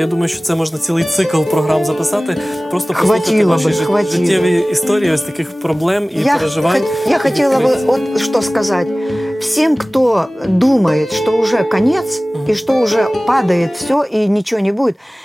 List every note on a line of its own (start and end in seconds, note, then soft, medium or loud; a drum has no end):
0.00 0.28 D2 medium
0.00 0.34 F#4 loud
0.33 0.96 D2 medium
0.33 kick medium
0.76 1.92 D4 medium
0.99 1.63 D2 medium
0.99 1.23 D5 loud
0.99 kick medium
1.24 1.46 C5 medium
1.46 1.69 A4 medium
1.68 2.31 D2 medium
1.68 1.92 F4 loud
1.68 kick medium
1.92 2.12 D4 loud
2.10 4.58 A3 soft
2.10 2.36 C4 medium
2.35 2.98 D2 medium
2.35 2.77 D4 loud
2.35 kick medium
2.79 3.25 D4 soft
3.02 3.66 D2 medium
3.02 3.25 A4 loud
3.02 kick medium
3.26 3.47 D4 medium
3.48 3.71 C4 medium
3.70 4.33 D2 medium
3.70 3.93 A4 loud
3.70 kick medium
3.91 4.12 D4 medium
4.12 4.36 C4 loud
4.37 5.01 D2 medium
4.37 4.60 A4 loud
4.37 kick medium
4.58 4.82 D4 loud
4.82 5.05 C4 loud
5.04 5.68 D2 medium
5.04 5.72 D4 loud
5.04 kick medium
5.72 6.35 D2 medium
5.72 kick medium
6.16 7.05 D4 medium
6.39 7.03 D2 medium
6.39 6.61 D5 medium
6.39 kick medium
6.62 6.85 C5 medium
6.82 7.06 A4 medium
7.07 7.70 A2 medium
7.07 7.30 G#4 loud
7.07 kick medium
7.30 7.51 G4 medium
7.51 8.18 A3 soft
7.51 7.75 F4 medium
7.74 8.38 A2 medium
7.74 7.96 C4 loud
7.74 kick medium
7.96 9.32 C#4 loud
8.19 8.85 A3 soft
8.42 9.05 A2 medium
8.42 kick medium
8.86 9.09 A3 soft
9.09 9.72 A2 medium
9.09 9.74 A3 medium
9.09 kick medium
9.76 10.39 A2 medium
9.76 kick medium
10.20 10.86 E4 soft
10.44 11.07 A2 medium
10.44 kick medium
10.88 12.44 E4 soft
10.88 11.11 C5 loud
11.11 11.74 A2 medium
11.11 11.77 A4 loud
11.11 kick medium
11.54 12.43 C#4 medium
11.78 12.41 A2 medium
11.78 12.43 A4 medium
11.78 kick medium
12.46 13.09 G2 medium
12.46 kick medium
12.69 12.91 D5 loud
12.89 13.59 D4 medium
12.89 13.14 A4 medium
13.13 13.76 G2 medium
13.13 13.36 G#4 loud
13.13 kick medium
13.38 13.60 G4 medium
13.56 13.94 B3 soft
13.61 13.82 F4 loud
13.80 13.94 G2 medium
13.80 13.94 D4 medium
13.80 kick medium